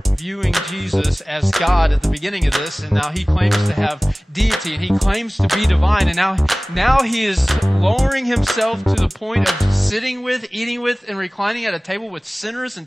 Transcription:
0.05 0.14 G1 loud
0.05 closed hi-hat medium
0.18 closed hi-hat soft
0.43 0.51 G1 medium
0.43 closed hi-hat soft
0.55 clap loud
0.55 closed hi-hat medium
0.68 closed hi-hat soft
0.80 0.90 G2 soft
0.93 1.01 G2 medium
1.04 1.13 F1 medium
1.04 closed hi-hat medium
1.17 closed hi-hat soft
1.43 1.50 G2 medium
1.54 clap loud
1.54 closed hi-hat medium
1.67 1.97 G1 medium
1.67 closed hi-hat soft
2.04 2.12 G#1 loud
2.04 closed hi-hat medium
2.17 closed hi-hat soft
2.42 2.49 G#1 medium
2.42 closed hi-hat soft
2.53 clap loud
2.53 closed hi-hat medium
2.66 closed hi-hat soft
2.78 2.89 G#2 soft
2.91 2.99 G#2 medium
3.03 closed hi-hat medium
3.16 3.25 D#2 soft
3.16 closed hi-hat soft
3.28 3.36 D#2 medium
3.41 3.71 G#2 medium
3.53 clap loud
3.53 closed hi-hat medium
3.66 closed hi-hat soft
3.77 3.86 G#2 medium
3.90 closed hi-hat soft
4.02 4.11 G1 loud
4.02 closed hi-hat medium
4.15 closed hi-hat soft
4.40 4.48 G1 medium
4.40 closed hi-hat soft
4.52 clap medium
4.52 closed hi-hat medium
4.65 closed hi-hat soft
4.77 4.87 G2 soft
4.90 4.97 G2 medium
5.01 5.10 F1 medium
5.01 closed hi-hat medium
5.14 closed hi-hat soft
5.39 5.47 G2 medium
5.51 clap medium
5.51 closed hi-hat medium
5.64 5.94 D2 medium
5.64 closed hi-hat soft
6.00 6.09 D2 loud
6.00 closed hi-hat medium
6.13 closed hi-hat soft
6.38 6.46 D2 medium
6.38 closed hi-hat soft
6.50 clap loud
6.50 closed hi-hat medium
6.63 closed hi-hat soft
6.75 6.85 D1 soft
6.88 6.96 D1 medium
6.99 closed hi-hat medium
7.12 closed hi-hat soft
7.37 7.45 C2 loud
7.49 7.58 D2 medium
7.49 clap loud
7.49 closed hi-hat medium
7.62 7.92 G2 medium
7.62 closed hi-hat soft
7.98 8.07 G1 loud
7.98 closed hi-hat medium
8.12 closed hi-hat soft
8.36 8.44 G1 medium
8.36 closed hi-hat soft
8.48 clap loud
8.48 closed hi-hat medium
8.61 closed hi-hat soft
8.73 8.83 G2 soft
8.86 8.94 G2 medium
8.98 9.06 F1 medium
8.98 closed hi-hat medium
9.11 closed hi-hat soft
9.36 9.43 G2 medium
9.47 clap loud
9.47 closed hi-hat medium
9.60 9.91 G1 medium
9.60 closed hi-hat medium

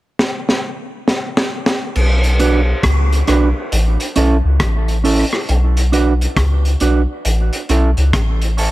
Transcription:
0.19 snare medium
0.49 snare medium
1.08 snare medium
1.37 snare loud
1.66 snare medium
1.95 2.74 B1 loud
1.95 crash medium
2.24 closed hi-hat medium
2.40 2.59 D4 medium
2.40 2.60 F#4 medium
2.40 2.60 B4 medium
2.40 closed hi-hat medium
2.83 3.23 C#2 loud
2.83 kick loud
2.83 cross-stick loud
2.83 closed hi-hat medium
3.12 closed hi-hat soft
3.27 3.53 B1 medium
3.27 3.48 D4 medium
3.27 3.48 F#4 medium
3.27 3.48 B4 medium
3.27 cross-stick medium
3.27 closed hi-hat medium
3.72 3.97 A1 loud
3.72 closed hi-hat medium
4.00 closed hi-hat soft
4.16 4.42 B1 loud
4.16 4.36 C#4 medium
4.16 4.36 E4 medium
4.16 4.37 A4 loud
4.16 closed hi-hat medium
4.45 4.59 C#2 medium
4.60 5.24 A1 medium
4.60 kick loud
4.60 cross-stick medium
4.60 closed hi-hat medium
4.88 closed hi-hat soft
5.04 5.24 C#4 medium
5.04 5.24 E4 medium
5.04 5.25 A4 medium
5.04 open hi-hat medium
5.33 cross-stick medium
5.49 6.27 B1 medium
5.49 closed hi-hat medium
5.77 closed hi-hat soft
5.92 6.12 D4 medium
5.92 6.13 F#4 medium
5.92 6.13 B4 medium
5.92 closed hi-hat medium
6.21 closed hi-hat soft
6.37 6.76 C#2 medium
6.37 kick loud
6.37 cross-stick loud
6.37 closed hi-hat medium
6.65 closed hi-hat soft
6.80 7.06 B1 medium
6.80 7.01 D4 medium
6.80 7.01 F#4 medium
6.80 7.02 B4 medium
6.80 closed hi-hat medium
7.25 7.50 A1 medium
7.25 closed hi-hat medium
7.53 closed hi-hat medium
7.69 7.94 B1 loud
7.69 7.89 C#4 medium
7.69 7.90 E4 medium
7.69 7.90 A4 medium
7.69 closed hi-hat medium
7.97 8.12 C#2 medium
7.97 closed hi-hat soft
8.13 8.72 A1 medium
8.13 kick medium
8.13 cross-stick loud
8.13 closed hi-hat medium
8.42 closed hi-hat soft
8.57 8.72 C#4 medium
8.57 8.72 E4 medium
8.57 8.72 A4 medium
8.57 open hi-hat medium

